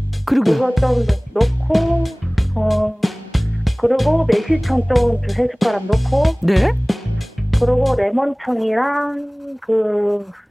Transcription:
0.00 0.21 G1 medium
0.13 closed hi-hat medium
0.30 muted fingered electric bass stroke soft
0.46 snare loud
0.46 closed hi-hat medium
0.77 1.04 B1 medium
0.77 kick medium
0.77 open hi-hat medium
1.09 kick medium
1.09 closed hi-hat medium
1.26 muted fingered electric bass stroke soft
1.41 1.68 B1 medium
1.41 kick medium
1.41 snare soft
1.41 closed hi-hat medium
1.74 1.87 A1 medium
1.74 snare loud
1.74 closed hi-hat medium
1.89 2.03 B1 medium
2.05 closed hi-hat medium
2.22 2.36 F1 medium
2.38 2.78 F#1 loud
2.38 kick loud
2.38 closed hi-hat medium
2.71 closed hi-hat medium
2.87 muted fingered electric bass stroke soft
3.03 snare medium
3.03 closed hi-hat medium
3.34 3.62 A1 medium
3.34 kick medium
3.34 closed hi-hat medium
3.67 kick medium
3.67 closed hi-hat medium
3.84 muted fingered electric bass stroke soft
3.99 4.26 A1 medium
3.99 snare soft
3.99 closed hi-hat medium
4.32 snare loud
4.32 closed hi-hat medium
4.48 4.61 F#1 medium
4.63 4.91 F#1 medium
4.63 closed hi-hat medium
4.96 5.36 G1 loud
4.96 kick medium
4.96 closed hi-hat medium
5.29 closed hi-hat medium
5.45 muted fingered electric bass stroke soft
5.61 snare medium
5.61 closed hi-hat medium
5.92 6.20 B1 medium
5.92 kick medium
5.92 open hi-hat medium
6.25 kick medium
6.25 closed hi-hat medium
6.42 muted fingered electric bass stroke soft
6.56 6.84 B1 loud
6.56 kick medium
6.56 snare soft
6.56 closed hi-hat medium
6.89 muted fingered electric bass stroke soft
6.89 snare loud
6.89 closed hi-hat medium
7.05 7.19 A1 medium
7.21 closed hi-hat medium
7.38 7.51 G#1 medium
7.53 7.94 A1 medium
7.53 kick medium
7.53 closed hi-hat medium
7.86 closed hi-hat medium

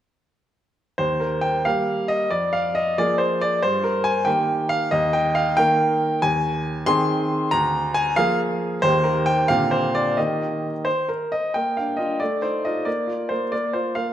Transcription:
0.98 1.63 D#2 soft
0.98 1.21 C5 medium
1.20 1.43 A#4 medium
1.41 1.65 G5 medium
1.65 2.28 G3 soft
1.65 2.28 A#3 soft
1.65 2.28 G4 soft
1.65 2.09 F5 medium
2.08 2.31 D#5 medium
2.31 2.94 F2 soft
2.31 2.53 D5 medium
2.53 2.75 F5 medium
2.75 2.96 D#5 medium
2.98 3.59 F3 soft
2.98 3.59 A#3 soft
2.98 3.59 G#4 soft
2.98 3.19 D5 medium
3.18 3.40 C5 medium
3.41 3.63 D5 medium
3.63 4.26 G2 medium
3.63 3.84 C5 medium
3.84 4.05 A#4 medium
4.04 4.26 G#5 medium
4.25 4.87 D#3 soft
4.25 4.88 A#3 soft
4.25 4.88 G4 soft
4.25 4.69 G5 medium
4.69 4.91 F5 medium
4.91 5.55 D#2 medium
4.91 5.13 D#5 medium
5.13 5.35 G5 medium
5.35 5.57 F5 medium
5.57 6.18 D#3 medium
5.57 6.18 A#3 medium
5.57 6.18 A#4 medium
5.57 6.22 G5 loud
6.22 6.85 D#2 medium
6.22 6.87 G#5 medium
6.86 7.48 D#3 medium
6.86 7.49 C4 medium
6.86 7.48 G#4 medium
6.86 7.52 C6 loud
7.51 8.16 D2 medium
7.51 7.95 A#5 loud
7.94 8.17 G#5 loud
8.16 8.79 F3 medium
8.16 8.79 A#3 medium
8.16 8.79 G#4 medium
8.16 8.39 F5 loud
8.82 9.47 D#2 medium
8.82 9.46 D#3 soft
8.82 9.46 A#3 soft
8.82 9.46 G4 soft
8.82 9.05 C5 loud
9.04 9.27 A#4 medium
9.26 9.49 G5 loud
9.48 10.15 A#2 medium
9.48 10.13 D3 soft
9.48 10.13 C4 soft
9.48 10.14 G4 soft
9.48 9.71 F5 medium
9.71 9.94 C5 medium
9.95 10.17 D5 medium
10.17 10.66 D#3 soft
10.17 10.73 A#3 soft
10.17 10.73 G4 soft
10.17 10.86 D#5 medium
10.85 11.08 C5 medium
11.09 11.32 A#4 medium
11.32 11.54 D#5 medium
11.54 12.19 A#3 soft
11.54 11.76 G5 medium
11.77 11.97 D4 soft
11.77 11.99 F5 soft
11.97 12.18 D4 soft
11.97 12.19 F4 soft
11.97 12.20 D#5 medium
12.20 12.85 A3 soft
12.20 12.42 D5 medium
12.42 12.64 D#4 soft
12.42 12.64 C5 medium
12.65 12.85 D#4 soft
12.65 12.85 F4 soft
12.65 12.87 D#5 medium
12.85 13.29 A#3 soft
12.85 13.30 D5 medium
13.07 13.43 F4 soft
13.29 13.51 A#3 soft
13.29 13.51 C5 medium
13.52 13.94 A#3 soft
13.52 13.74 D5 medium
13.73 14.09 F4 soft
13.73 13.95 C5 medium
13.95 14.12 A#3 soft
13.95 14.12 F5 medium

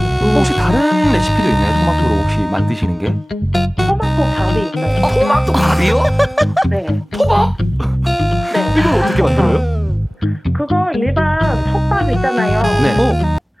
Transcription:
0.00 0.71 F#4 loud
0.09 0.18 C2 loud
0.21 0.48 C2 loud
0.55 0.74 G#1 medium
0.55 0.62 D#3 medium
0.67 0.80 F3 medium
0.67 3.31 D#4 loud
0.91 1.04 F#3 medium
1.04 1.22 G#1 medium
1.15 1.28 F#3 medium
1.28 1.37 G#1 loud
1.39 1.52 G#3 medium
1.51 1.60 C2 medium
1.62 2.24 D#2 medium
1.74 1.87 F#3 medium
1.99 2.11 F3 medium
2.22 2.41 G#1 medium
2.47 muted fingered electric bass stroke soft
2.59 2.68 G#2 medium
2.59 2.71 D#3 medium
2.82 2.91 F2 loud
2.82 muted clean electric guitar stroke medium
2.94 muted fingered electric bass stroke soft
3.07 3.16 G#2 medium
3.07 3.19 D#3 medium
3.30 3.43 G#3 medium
3.30 muted fingered electric bass stroke soft
3.42 3.69 F#1 medium
3.54 3.67 F#3 medium
3.54 3.65 F4 loud
3.78 3.87 G#1 loud
3.78 3.91 F3 medium
3.78 3.89 F#4 loud
3.90 3.99 C2 medium
4.02 4.29 C2 loud
4.02 4.70 D#4 loud
4.38 4.56 G#1 medium
4.38 muted clean electric guitar stroke medium
4.50 4.62 F3 medium
4.74 4.86 D#3 medium
4.74 5.54 C4 loud
4.86 5.04 G#1 medium
4.97 5.10 F#3 medium
5.10 5.19 G#1 loud
5.21 5.34 G#3 medium
5.34 5.43 C2 medium
5.46 6.07 D#2 medium
5.57 5.69 F#3 medium
5.57 6.49 C4 medium
5.81 5.94 F3 medium
6.06 6.24 G#1 medium
6.31 muted fingered electric bass stroke soft
6.41 6.50 G#2 medium
6.41 6.53 D#3 medium
6.64 6.73 F2 loud
6.64 6.77 C3 medium
6.77 muted fingered electric bass stroke soft
6.88 6.97 G#2 loud
6.88 7.01 D#3 medium
7.12 7.25 G#3 medium
7.12 muted fingered electric bass stroke soft
7.24 7.51 F#1 medium
7.36 7.49 F#3 medium
7.59 7.69 G#1 loud
7.59 7.72 F3 medium
7.72 7.81 C2 medium
7.84 8.11 C2 loud
8.06 8.51 F4 loud
8.19 8.38 G#1 medium
8.19 8.26 D#3 medium
8.32 8.44 F3 medium
8.54 8.68 F#3 medium
8.54 8.88 D#4 loud
8.68 8.86 G#1 medium
8.79 8.92 F#3 medium
8.91 9.00 G#1 loud
8.91 9.25 C4 medium
9.04 9.16 G#3 medium
9.15 9.24 C2 loud
9.27 9.89 D#2 medium
9.27 9.94 C4 medium
9.39 9.52 F#3 medium
9.87 10.05 G#1 medium
10.11 muted fingered electric bass stroke soft
10.22 10.31 G#2 medium
10.22 10.35 D#3 medium
10.45 10.55 F2 loud
10.45 10.59 C3 medium
10.58 muted fingered electric bass stroke soft
10.70 10.79 G#2 loud
10.70 10.83 D#3 medium
10.94 11.07 G#3 medium
10.94 muted fingered electric bass stroke soft
11.06 11.33 F#1 medium
11.17 11.30 F#3 medium
11.41 11.50 G#1 loud
11.41 11.54 F3 medium
11.41 11.94 D#4 medium
11.53 11.62 C2 medium
11.65 11.93 C2 loud
11.92 12.18 F4 medium
12.00 12.19 G#1 medium
12.00 12.07 D#3 medium
12.13 12.26 F3 medium
12.13 12.63 F#4 loud
12.37 12.50 F#3 medium
12.49 12.67 G#1 medium
12.61 12.74 F#3 medium
12.61 13.13 G#4 loud
12.73 12.82 G#1 loud
12.85 12.97 G#3 medium
12.96 13.05 C2 medium
13.08 13.38 D#2 medium
13.08 13.25 F4 loud
13.20 13.33 F#3 medium
13.20 13.38 D#4 medium

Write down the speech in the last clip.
네. 혹시 다른 레시피도 있나요? 토마토로 혹시 만드시는 게? 토마토 밥이 있어요. 어? 토마토 밥이요? 네. 토밥? 네. 이걸 어떻게 만들어요? 그거 일반 솥밥 있잖아요. 네. 어.